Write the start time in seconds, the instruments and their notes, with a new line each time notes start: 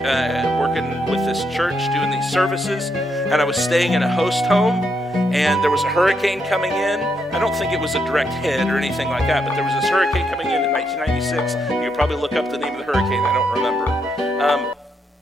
Already playing: nylon-string guitar E2, charango E4 G4 B4 E5 G5, quena E5
0.12 nylon-string guitar B2, charango E4 B4 E5 G5, quena G5
0.28 charango E4 B4 G5
0.43 nylon-string guitar E3, charango E4 G4 B4 E5 G5
0.75 nylon-string guitar B2, charango E4 B4 E5 G5
0.91 charango E4 B4 G5
1.07 nylon-string guitar G3, charango E4 G4 B4 E5 G5
1.38 nylon-string guitar B2, charango E4 B4 E5 G5
1.54 charango E4 B4 G5
1.70 nylon-string guitar C#3, charango G#4 C#5 F5, quena G#5
2.01 nylon-string guitar G#3, charango G#4 C#5 F5
2.16 charango C#5 F5
2.32 nylon-string guitar C#4, charango G#4 C#5 F5, quena F#5
2.37 quena F5
2.63 nylon-string guitar G#3, charango G#4 C#5 F5, quena E5
2.78 charango C#5 F5, quena D5
2.94 nylon-string guitar F4, charango G#4 C#5 F5, quena C#5
3.02 quena D5
3.10 quena C#5
3.25 nylon-string guitar G#3, charango G#4 C#5 F5
3.41 charango C#5 F5
3.56 nylon-string guitar B2, charango B4 D#5 F#5, quena D#5
3.83 quena A5
3.87 nylon-string guitar F#3, charango B4 D#5 F#5, quena F#5
4.04 charango D#5 F#5
4.19 nylon-string guitar D#4, charango B4 D#5 F#5
4.49 nylon-string guitar F#3, charango B4 D#5 F#5
4.66 charango D#5 F#5
4.81 nylon-string guitar F#4, charango B4 D#5 F#5
5.13 nylon-string guitar F#3, charango B4 D#5 F#5
5.29 charango D#5 F#5
5.44 nylon-string guitar G2, charango G4 B4 D5 G5 B5, quena B5
5.76 nylon-string guitar D3, charango B4 D5 G5 B5
5.92 charango B4 D5 B5
6.07 nylon-string guitar B3, charango G4 B4 D5 G5 B5, quena G5
6.38 nylon-string guitar D3, charango B4 D5 G5 B5, quena F5
6.43 quena E5
6.54 charango B4 D5 B5
6.70 nylon-string guitar D4, charango G4 B4 D5 G5 B5, quena D5
6.77 quena B4
6.84 quena D5
7.01 nylon-string guitar D3, charango B4 D5 G5 B5
7.16 charango B4 D5 B5, quena E5
7.23 quena D5
7.30 nylon-string guitar E2, charango E4 G4 E5 G5 B5, quena E5
7.63 nylon-string guitar B2, charango E4 E5 G5 B5
7.78 charango E4 E5 B5
7.94 nylon-string guitar E3, charango E4 G4 E5 G5 B5
8.25 nylon-string guitar B2, charango E4 E5 G5 B5
8.42 charango E4 E5 B5
8.57 nylon-string guitar G3, charango E4 G4 E5 G5 B5
8.88 nylon-string guitar B2, charango E4 E5 G5 B5
9.05 charango E4 E5 B5
9.18 nylon-string guitar C#3, charango G#4 C#5 F5, quena G#5, bombo rim, bombo low
9.50 charango G#4 C#5 F5, bombo rim
9.67 charango C#5 F5, bombo rim
9.82 nylon-string guitar C#4 F4 G#4, charango G#4 C#5 F5
10.13 charango G#4 C#5 F5, bombo rim, bombo low
10.29 charango C#5 F5
10.43 nylon-string guitar C#4 F4 G#4, charango G#4 C#5 F5, quena F5
10.75 charango G#4 C#5 F5, bombo rim
10.92 charango C#5 F5
11.00 quena F#5
11.04 nylon-string guitar B2, charango B4 D#5 F#5, quena D#5, bombo rim, bombo low
11.36 charango B4 D#5 F#5, quena D5, bombo rim
11.54 charango D#5 F#5, bombo rim
11.67 nylon-string guitar B3 D#4 F#4, charango B4 D#5 F#5, quena B4 C#5
12.00 charango B4 D#5 F#5, bombo rim, bombo low
12.17 charango D#5 F#5
12.31 nylon-string guitar B3 D#4 F#4, charango B4 D#5 F#5
12.63 charango B4 D#5 F#5, bombo rim
12.77 charango D#5 F#5
12.94 nylon-string guitar G2, charango G4 B4 D5 G5 B5, quena B5, bombo rim, bombo low
13.01 quena A5
13.08 quena B5
13.24 charango B4 D5 G5 B5, bombo rim
13.39 charango B4 D5 B5, bombo rim
13.55 nylon-string guitar B3 D4 G4, charango G4 B4 D5 G5 B5, quena B5
13.60 quena A5
13.87 charango B4 D5 G5 B5, quena G5, bombo rim, bombo low
14.02 charango B4 D5 B5, quena E5
14.17 nylon-string guitar B3 D4 G4, charango G4 B4 D5 G5 B5, quena D5
14.48 charango B4 D5 G5 B5, bombo rim
14.64 charango B4 D5 B5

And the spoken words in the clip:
uh, working with this church doing these services, and I was staying in a host home and there was a hurricane coming in. I don't think it was a direct hit or anything like that, but there was this hurricane coming in in 1996. You could probably look up the name of the hurricane, I don't remember. Um,